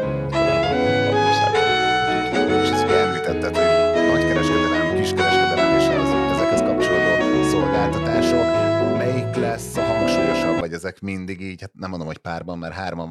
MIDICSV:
0, 0, Header, 1, 6, 480
1, 0, Start_track
1, 0, Key_signature, 4, "major"
1, 0, Tempo, 404858
1, 49, Time_signature, 4, 2, 24, 8
1, 12577, End_track
2, 0, Start_track
2, 0, Title_t, "Fiddle"
2, 0, Program_c, 0, 110
2, 382, Note_on_c, 0, 76, 107
2, 740, Note_on_c, 0, 77, 72
2, 758, Note_off_c, 0, 76, 0
2, 858, Note_on_c, 0, 78, 99
2, 875, Note_off_c, 0, 77, 0
2, 1328, Note_off_c, 0, 78, 0
2, 1343, Note_on_c, 0, 80, 118
2, 1778, Note_off_c, 0, 80, 0
2, 1828, Note_on_c, 0, 78, 116
2, 2726, Note_off_c, 0, 78, 0
2, 2762, Note_on_c, 0, 78, 90
2, 2920, Note_off_c, 0, 78, 0
2, 2941, Note_on_c, 0, 78, 92
2, 3236, Note_on_c, 0, 80, 100
2, 3253, Note_off_c, 0, 78, 0
2, 3396, Note_off_c, 0, 80, 0
2, 3403, Note_on_c, 0, 78, 94
2, 3774, Note_off_c, 0, 78, 0
2, 4194, Note_on_c, 0, 76, 106
2, 4643, Note_off_c, 0, 76, 0
2, 4684, Note_on_c, 0, 75, 98
2, 5170, Note_on_c, 0, 73, 103
2, 5188, Note_off_c, 0, 75, 0
2, 5618, Note_on_c, 0, 75, 91
2, 5636, Note_off_c, 0, 73, 0
2, 5800, Note_off_c, 0, 75, 0
2, 6131, Note_on_c, 0, 78, 120
2, 6572, Note_off_c, 0, 78, 0
2, 6601, Note_on_c, 0, 76, 100
2, 7085, Note_on_c, 0, 73, 94
2, 7103, Note_off_c, 0, 76, 0
2, 7562, Note_on_c, 0, 76, 99
2, 7579, Note_off_c, 0, 73, 0
2, 7732, Note_off_c, 0, 76, 0
2, 8061, Note_on_c, 0, 75, 99
2, 8540, Note_on_c, 0, 73, 88
2, 8558, Note_off_c, 0, 75, 0
2, 9022, Note_on_c, 0, 71, 93
2, 9039, Note_off_c, 0, 73, 0
2, 9378, Note_off_c, 0, 71, 0
2, 9385, Note_on_c, 0, 73, 61
2, 9499, Note_on_c, 0, 76, 91
2, 9517, Note_off_c, 0, 73, 0
2, 11099, Note_off_c, 0, 76, 0
2, 11560, Note_on_c, 0, 76, 93
2, 12565, Note_off_c, 0, 76, 0
2, 12577, End_track
3, 0, Start_track
3, 0, Title_t, "Clarinet"
3, 0, Program_c, 1, 71
3, 375, Note_on_c, 1, 64, 77
3, 752, Note_on_c, 1, 68, 58
3, 770, Note_off_c, 1, 64, 0
3, 867, Note_on_c, 1, 71, 88
3, 885, Note_off_c, 1, 68, 0
3, 1316, Note_off_c, 1, 71, 0
3, 1323, Note_on_c, 1, 68, 99
3, 1768, Note_off_c, 1, 68, 0
3, 1805, Note_on_c, 1, 69, 83
3, 2715, Note_off_c, 1, 69, 0
3, 2784, Note_on_c, 1, 68, 77
3, 2932, Note_off_c, 1, 68, 0
3, 2955, Note_on_c, 1, 69, 86
3, 3272, Note_off_c, 1, 69, 0
3, 3272, Note_on_c, 1, 69, 80
3, 3424, Note_off_c, 1, 69, 0
3, 3431, Note_on_c, 1, 69, 97
3, 3788, Note_off_c, 1, 69, 0
3, 4229, Note_on_c, 1, 68, 78
3, 4662, Note_off_c, 1, 68, 0
3, 4702, Note_on_c, 1, 64, 85
3, 5178, Note_on_c, 1, 63, 84
3, 5196, Note_off_c, 1, 64, 0
3, 5645, Note_on_c, 1, 64, 74
3, 5663, Note_off_c, 1, 63, 0
3, 5814, Note_off_c, 1, 64, 0
3, 6142, Note_on_c, 1, 66, 86
3, 6578, Note_off_c, 1, 66, 0
3, 6614, Note_on_c, 1, 64, 79
3, 7094, Note_on_c, 1, 61, 84
3, 7112, Note_off_c, 1, 64, 0
3, 7562, Note_on_c, 1, 64, 72
3, 7580, Note_off_c, 1, 61, 0
3, 7732, Note_off_c, 1, 64, 0
3, 8031, Note_on_c, 1, 66, 84
3, 8517, Note_on_c, 1, 63, 78
3, 8535, Note_off_c, 1, 66, 0
3, 9005, Note_on_c, 1, 61, 83
3, 9023, Note_off_c, 1, 63, 0
3, 9369, Note_off_c, 1, 61, 0
3, 9376, Note_on_c, 1, 64, 51
3, 9498, Note_off_c, 1, 64, 0
3, 9498, Note_on_c, 1, 64, 81
3, 11099, Note_off_c, 1, 64, 0
3, 11589, Note_on_c, 1, 64, 75
3, 12569, Note_off_c, 1, 64, 0
3, 12577, End_track
4, 0, Start_track
4, 0, Title_t, "Steel-string acoustic guitar"
4, 0, Program_c, 2, 25
4, 21, Note_on_c, 2, 49, 46
4, 23, Note_on_c, 2, 52, 51
4, 24, Note_on_c, 2, 59, 63
4, 31, Note_on_c, 2, 61, 54
4, 33, Note_on_c, 2, 68, 58
4, 294, Note_off_c, 2, 49, 0
4, 295, Note_off_c, 2, 52, 0
4, 295, Note_off_c, 2, 59, 0
4, 299, Note_off_c, 2, 61, 0
4, 300, Note_off_c, 2, 68, 0
4, 527, Note_on_c, 2, 49, 68
4, 530, Note_on_c, 2, 59, 75
4, 532, Note_on_c, 2, 52, 76
4, 532, Note_on_c, 2, 68, 81
4, 534, Note_on_c, 2, 61, 78
4, 666, Note_off_c, 2, 49, 0
4, 667, Note_off_c, 2, 59, 0
4, 668, Note_off_c, 2, 52, 0
4, 668, Note_off_c, 2, 68, 0
4, 669, Note_off_c, 2, 61, 0
4, 1013, Note_on_c, 2, 49, 56
4, 1017, Note_on_c, 2, 52, 52
4, 1021, Note_on_c, 2, 59, 63
4, 1024, Note_on_c, 2, 68, 58
4, 1025, Note_on_c, 2, 61, 55
4, 1271, Note_off_c, 2, 49, 0
4, 1272, Note_off_c, 2, 52, 0
4, 1275, Note_off_c, 2, 59, 0
4, 1276, Note_off_c, 2, 61, 0
4, 1276, Note_off_c, 2, 68, 0
4, 1486, Note_on_c, 2, 49, 72
4, 1487, Note_on_c, 2, 59, 69
4, 1489, Note_on_c, 2, 52, 76
4, 1497, Note_on_c, 2, 61, 76
4, 1499, Note_on_c, 2, 68, 87
4, 1625, Note_off_c, 2, 49, 0
4, 1625, Note_off_c, 2, 59, 0
4, 1627, Note_off_c, 2, 52, 0
4, 1630, Note_off_c, 2, 61, 0
4, 1632, Note_off_c, 2, 68, 0
4, 1966, Note_on_c, 2, 47, 54
4, 1970, Note_on_c, 2, 54, 54
4, 1972, Note_on_c, 2, 57, 60
4, 1976, Note_on_c, 2, 63, 61
4, 1980, Note_on_c, 2, 66, 56
4, 2227, Note_off_c, 2, 47, 0
4, 2229, Note_off_c, 2, 54, 0
4, 2230, Note_off_c, 2, 57, 0
4, 2232, Note_off_c, 2, 63, 0
4, 2234, Note_off_c, 2, 66, 0
4, 2455, Note_on_c, 2, 54, 72
4, 2459, Note_on_c, 2, 47, 79
4, 2460, Note_on_c, 2, 57, 65
4, 2462, Note_on_c, 2, 63, 81
4, 2469, Note_on_c, 2, 66, 78
4, 2590, Note_off_c, 2, 54, 0
4, 2592, Note_off_c, 2, 47, 0
4, 2592, Note_off_c, 2, 57, 0
4, 2593, Note_off_c, 2, 63, 0
4, 2597, Note_off_c, 2, 66, 0
4, 2929, Note_on_c, 2, 47, 49
4, 2933, Note_on_c, 2, 54, 57
4, 2940, Note_on_c, 2, 63, 58
4, 2941, Note_on_c, 2, 66, 60
4, 2942, Note_on_c, 2, 57, 55
4, 3189, Note_off_c, 2, 47, 0
4, 3191, Note_off_c, 2, 54, 0
4, 3194, Note_off_c, 2, 63, 0
4, 3195, Note_off_c, 2, 57, 0
4, 3195, Note_off_c, 2, 66, 0
4, 3415, Note_on_c, 2, 54, 71
4, 3416, Note_on_c, 2, 47, 74
4, 3416, Note_on_c, 2, 57, 78
4, 3424, Note_on_c, 2, 63, 72
4, 3424, Note_on_c, 2, 66, 75
4, 3550, Note_off_c, 2, 54, 0
4, 3550, Note_off_c, 2, 57, 0
4, 3551, Note_off_c, 2, 47, 0
4, 3555, Note_off_c, 2, 63, 0
4, 3555, Note_off_c, 2, 66, 0
4, 3889, Note_on_c, 2, 52, 55
4, 3891, Note_on_c, 2, 59, 49
4, 3893, Note_on_c, 2, 63, 59
4, 3900, Note_on_c, 2, 68, 59
4, 4149, Note_off_c, 2, 52, 0
4, 4150, Note_off_c, 2, 59, 0
4, 4151, Note_off_c, 2, 63, 0
4, 4154, Note_off_c, 2, 68, 0
4, 4364, Note_on_c, 2, 52, 68
4, 4372, Note_on_c, 2, 63, 75
4, 4375, Note_on_c, 2, 59, 77
4, 4381, Note_on_c, 2, 68, 76
4, 4504, Note_off_c, 2, 52, 0
4, 4509, Note_off_c, 2, 63, 0
4, 4510, Note_off_c, 2, 59, 0
4, 4513, Note_off_c, 2, 68, 0
4, 4843, Note_on_c, 2, 52, 54
4, 4846, Note_on_c, 2, 59, 53
4, 4850, Note_on_c, 2, 68, 64
4, 4853, Note_on_c, 2, 63, 60
4, 5106, Note_off_c, 2, 52, 0
4, 5107, Note_off_c, 2, 59, 0
4, 5109, Note_off_c, 2, 68, 0
4, 5111, Note_off_c, 2, 63, 0
4, 5321, Note_on_c, 2, 52, 79
4, 5323, Note_on_c, 2, 59, 78
4, 5325, Note_on_c, 2, 63, 75
4, 5333, Note_on_c, 2, 68, 81
4, 5463, Note_off_c, 2, 52, 0
4, 5464, Note_off_c, 2, 59, 0
4, 5465, Note_off_c, 2, 63, 0
4, 5469, Note_off_c, 2, 68, 0
4, 5796, Note_on_c, 2, 52, 46
4, 5803, Note_on_c, 2, 49, 53
4, 5808, Note_on_c, 2, 58, 59
4, 5809, Note_on_c, 2, 61, 52
4, 5815, Note_on_c, 2, 66, 59
4, 6062, Note_off_c, 2, 52, 0
4, 6066, Note_off_c, 2, 49, 0
4, 6068, Note_off_c, 2, 58, 0
4, 6069, Note_off_c, 2, 61, 0
4, 6072, Note_off_c, 2, 66, 0
4, 6273, Note_on_c, 2, 49, 63
4, 6281, Note_on_c, 2, 52, 73
4, 6282, Note_on_c, 2, 58, 77
4, 6284, Note_on_c, 2, 66, 74
4, 6286, Note_on_c, 2, 61, 78
4, 6419, Note_off_c, 2, 49, 0
4, 6423, Note_off_c, 2, 52, 0
4, 6423, Note_off_c, 2, 58, 0
4, 6424, Note_off_c, 2, 66, 0
4, 6425, Note_off_c, 2, 61, 0
4, 6752, Note_on_c, 2, 49, 54
4, 6758, Note_on_c, 2, 52, 61
4, 6759, Note_on_c, 2, 58, 54
4, 6767, Note_on_c, 2, 61, 61
4, 6768, Note_on_c, 2, 66, 60
4, 7020, Note_off_c, 2, 49, 0
4, 7023, Note_off_c, 2, 52, 0
4, 7024, Note_off_c, 2, 58, 0
4, 7028, Note_off_c, 2, 61, 0
4, 7028, Note_off_c, 2, 66, 0
4, 7237, Note_on_c, 2, 49, 70
4, 7239, Note_on_c, 2, 52, 78
4, 7241, Note_on_c, 2, 58, 84
4, 7245, Note_on_c, 2, 61, 75
4, 7252, Note_on_c, 2, 66, 88
4, 7381, Note_off_c, 2, 49, 0
4, 7382, Note_off_c, 2, 52, 0
4, 7383, Note_off_c, 2, 58, 0
4, 7385, Note_off_c, 2, 61, 0
4, 7388, Note_off_c, 2, 66, 0
4, 7719, Note_on_c, 2, 54, 58
4, 7720, Note_on_c, 2, 47, 57
4, 7722, Note_on_c, 2, 57, 61
4, 7726, Note_on_c, 2, 63, 55
4, 7727, Note_on_c, 2, 66, 51
4, 7984, Note_off_c, 2, 47, 0
4, 7984, Note_off_c, 2, 54, 0
4, 7985, Note_off_c, 2, 57, 0
4, 7987, Note_off_c, 2, 63, 0
4, 7988, Note_off_c, 2, 66, 0
4, 8203, Note_on_c, 2, 47, 66
4, 8211, Note_on_c, 2, 54, 81
4, 8216, Note_on_c, 2, 57, 76
4, 8216, Note_on_c, 2, 63, 79
4, 8220, Note_on_c, 2, 66, 80
4, 8344, Note_off_c, 2, 47, 0
4, 8348, Note_off_c, 2, 54, 0
4, 8350, Note_off_c, 2, 57, 0
4, 8350, Note_off_c, 2, 63, 0
4, 8352, Note_off_c, 2, 66, 0
4, 8679, Note_on_c, 2, 47, 60
4, 8681, Note_on_c, 2, 54, 61
4, 8686, Note_on_c, 2, 57, 62
4, 8686, Note_on_c, 2, 63, 61
4, 8692, Note_on_c, 2, 66, 60
4, 8943, Note_off_c, 2, 47, 0
4, 8944, Note_off_c, 2, 54, 0
4, 8947, Note_off_c, 2, 57, 0
4, 8947, Note_off_c, 2, 63, 0
4, 8950, Note_off_c, 2, 66, 0
4, 9164, Note_on_c, 2, 47, 80
4, 9166, Note_on_c, 2, 54, 85
4, 9171, Note_on_c, 2, 57, 73
4, 9171, Note_on_c, 2, 63, 82
4, 9177, Note_on_c, 2, 66, 85
4, 9304, Note_off_c, 2, 47, 0
4, 9305, Note_off_c, 2, 54, 0
4, 9307, Note_off_c, 2, 57, 0
4, 9307, Note_off_c, 2, 63, 0
4, 9311, Note_off_c, 2, 66, 0
4, 9647, Note_on_c, 2, 52, 53
4, 9649, Note_on_c, 2, 54, 56
4, 9655, Note_on_c, 2, 59, 64
4, 9656, Note_on_c, 2, 68, 58
4, 9659, Note_on_c, 2, 64, 57
4, 9907, Note_off_c, 2, 52, 0
4, 9908, Note_off_c, 2, 54, 0
4, 9911, Note_off_c, 2, 59, 0
4, 9912, Note_off_c, 2, 68, 0
4, 9913, Note_off_c, 2, 64, 0
4, 10120, Note_on_c, 2, 52, 69
4, 10124, Note_on_c, 2, 54, 73
4, 10124, Note_on_c, 2, 59, 73
4, 10128, Note_on_c, 2, 68, 75
4, 10129, Note_on_c, 2, 64, 75
4, 10262, Note_off_c, 2, 52, 0
4, 10264, Note_off_c, 2, 54, 0
4, 10264, Note_off_c, 2, 59, 0
4, 10266, Note_off_c, 2, 64, 0
4, 10266, Note_off_c, 2, 68, 0
4, 10606, Note_on_c, 2, 52, 54
4, 10611, Note_on_c, 2, 54, 56
4, 10613, Note_on_c, 2, 59, 55
4, 10620, Note_on_c, 2, 68, 64
4, 10621, Note_on_c, 2, 64, 58
4, 10866, Note_off_c, 2, 52, 0
4, 10869, Note_off_c, 2, 54, 0
4, 10870, Note_off_c, 2, 59, 0
4, 10874, Note_off_c, 2, 64, 0
4, 10874, Note_off_c, 2, 68, 0
4, 11079, Note_on_c, 2, 54, 73
4, 11080, Note_on_c, 2, 52, 66
4, 11084, Note_on_c, 2, 59, 83
4, 11087, Note_on_c, 2, 68, 82
4, 11088, Note_on_c, 2, 64, 78
4, 11221, Note_off_c, 2, 52, 0
4, 11221, Note_off_c, 2, 54, 0
4, 11224, Note_off_c, 2, 59, 0
4, 11225, Note_off_c, 2, 68, 0
4, 11226, Note_off_c, 2, 64, 0
4, 11567, Note_on_c, 2, 55, 56
4, 11568, Note_on_c, 2, 59, 56
4, 11569, Note_on_c, 2, 48, 53
4, 11573, Note_on_c, 2, 64, 63
4, 11573, Note_on_c, 2, 67, 54
4, 11827, Note_off_c, 2, 55, 0
4, 11827, Note_off_c, 2, 59, 0
4, 11828, Note_off_c, 2, 48, 0
4, 11830, Note_off_c, 2, 64, 0
4, 11830, Note_off_c, 2, 67, 0
4, 12052, Note_on_c, 2, 48, 68
4, 12055, Note_on_c, 2, 55, 68
4, 12063, Note_on_c, 2, 59, 78
4, 12067, Note_on_c, 2, 64, 74
4, 12070, Note_on_c, 2, 67, 75
4, 12187, Note_off_c, 2, 48, 0
4, 12189, Note_off_c, 2, 55, 0
4, 12193, Note_off_c, 2, 59, 0
4, 12195, Note_off_c, 2, 64, 0
4, 12197, Note_off_c, 2, 67, 0
4, 12537, Note_on_c, 2, 48, 62
4, 12538, Note_on_c, 2, 55, 55
4, 12577, Note_off_c, 2, 48, 0
4, 12577, Note_off_c, 2, 55, 0
4, 12577, End_track
5, 0, Start_track
5, 0, Title_t, "Upright piano"
5, 0, Program_c, 3, 0
5, 828, Note_on_c, 3, 52, 73
5, 828, Note_on_c, 3, 56, 57
5, 831, Note_on_c, 3, 59, 62
5, 832, Note_on_c, 3, 61, 73
5, 1450, Note_off_c, 3, 56, 0
5, 1451, Note_off_c, 3, 52, 0
5, 1452, Note_off_c, 3, 59, 0
5, 1452, Note_off_c, 3, 61, 0
5, 2750, Note_on_c, 3, 54, 83
5, 2753, Note_on_c, 3, 57, 66
5, 2755, Note_on_c, 3, 59, 70
5, 2757, Note_on_c, 3, 63, 87
5, 3372, Note_off_c, 3, 54, 0
5, 3373, Note_off_c, 3, 57, 0
5, 3374, Note_off_c, 3, 59, 0
5, 3375, Note_off_c, 3, 63, 0
5, 4672, Note_on_c, 3, 64, 75
5, 4674, Note_on_c, 3, 56, 72
5, 4676, Note_on_c, 3, 59, 75
5, 4679, Note_on_c, 3, 75, 92
5, 5293, Note_off_c, 3, 64, 0
5, 5294, Note_off_c, 3, 56, 0
5, 5295, Note_off_c, 3, 59, 0
5, 5297, Note_off_c, 3, 75, 0
5, 6594, Note_on_c, 3, 54, 75
5, 6597, Note_on_c, 3, 58, 66
5, 6601, Note_on_c, 3, 64, 75
5, 6602, Note_on_c, 3, 61, 70
5, 7214, Note_off_c, 3, 54, 0
5, 7215, Note_off_c, 3, 58, 0
5, 7217, Note_off_c, 3, 64, 0
5, 7218, Note_off_c, 3, 61, 0
5, 7721, Note_on_c, 3, 54, 70
5, 7724, Note_on_c, 3, 59, 64
5, 7725, Note_on_c, 3, 57, 67
5, 7728, Note_on_c, 3, 63, 82
5, 8004, Note_off_c, 3, 54, 0
5, 8005, Note_off_c, 3, 59, 0
5, 8006, Note_off_c, 3, 57, 0
5, 8007, Note_off_c, 3, 63, 0
5, 8512, Note_on_c, 3, 54, 75
5, 8516, Note_on_c, 3, 57, 68
5, 8518, Note_on_c, 3, 59, 68
5, 8522, Note_on_c, 3, 66, 83
5, 8670, Note_off_c, 3, 54, 0
5, 8672, Note_off_c, 3, 57, 0
5, 8673, Note_off_c, 3, 59, 0
5, 8675, Note_off_c, 3, 66, 0
5, 9643, Note_on_c, 3, 54, 64
5, 9649, Note_on_c, 3, 59, 57
5, 9650, Note_on_c, 3, 56, 56
5, 9656, Note_on_c, 3, 64, 65
5, 9924, Note_off_c, 3, 54, 0
5, 9927, Note_off_c, 3, 59, 0
5, 9928, Note_off_c, 3, 56, 0
5, 9930, Note_off_c, 3, 64, 0
5, 10432, Note_on_c, 3, 54, 67
5, 10433, Note_on_c, 3, 56, 67
5, 10439, Note_on_c, 3, 59, 67
5, 10441, Note_on_c, 3, 66, 80
5, 10589, Note_off_c, 3, 54, 0
5, 10590, Note_off_c, 3, 56, 0
5, 10593, Note_off_c, 3, 59, 0
5, 10593, Note_off_c, 3, 66, 0
5, 11864, Note_on_c, 3, 52, 76
5, 11865, Note_on_c, 3, 55, 73
5, 11865, Note_on_c, 3, 59, 74
5, 11868, Note_on_c, 3, 60, 72
5, 11871, Note_on_c, 3, 62, 88
5, 12487, Note_off_c, 3, 52, 0
5, 12488, Note_off_c, 3, 55, 0
5, 12488, Note_off_c, 3, 59, 0
5, 12489, Note_off_c, 3, 60, 0
5, 12491, Note_off_c, 3, 62, 0
5, 12577, End_track
6, 0, Start_track
6, 0, Title_t, "Picked electric bass"
6, 0, Program_c, 4, 34
6, 42, Note_on_c, 4, 37, 81
6, 813, Note_off_c, 4, 37, 0
6, 1006, Note_on_c, 4, 32, 87
6, 1776, Note_off_c, 4, 32, 0
6, 1964, Note_on_c, 4, 35, 86
6, 2735, Note_off_c, 4, 35, 0
6, 2930, Note_on_c, 4, 30, 83
6, 3698, Note_off_c, 4, 30, 0
6, 3886, Note_on_c, 4, 40, 75
6, 4656, Note_off_c, 4, 40, 0
6, 4847, Note_on_c, 4, 39, 86
6, 5256, Note_off_c, 4, 39, 0
6, 5327, Note_on_c, 4, 40, 75
6, 5737, Note_off_c, 4, 40, 0
6, 5801, Note_on_c, 4, 42, 90
6, 6573, Note_off_c, 4, 42, 0
6, 6760, Note_on_c, 4, 37, 96
6, 7532, Note_off_c, 4, 37, 0
6, 7720, Note_on_c, 4, 35, 92
6, 8492, Note_off_c, 4, 35, 0
6, 8686, Note_on_c, 4, 37, 97
6, 9096, Note_off_c, 4, 37, 0
6, 9167, Note_on_c, 4, 39, 83
6, 9576, Note_off_c, 4, 39, 0
6, 9644, Note_on_c, 4, 40, 80
6, 10030, Note_off_c, 4, 40, 0
6, 10120, Note_on_c, 4, 32, 79
6, 10532, Note_off_c, 4, 32, 0
6, 10607, Note_on_c, 4, 33, 91
6, 11016, Note_off_c, 4, 33, 0
6, 11082, Note_on_c, 4, 35, 72
6, 11493, Note_off_c, 4, 35, 0
6, 11551, Note_on_c, 4, 36, 89
6, 12326, Note_off_c, 4, 36, 0
6, 12530, Note_on_c, 4, 31, 82
6, 12577, Note_off_c, 4, 31, 0
6, 12577, End_track
0, 0, End_of_file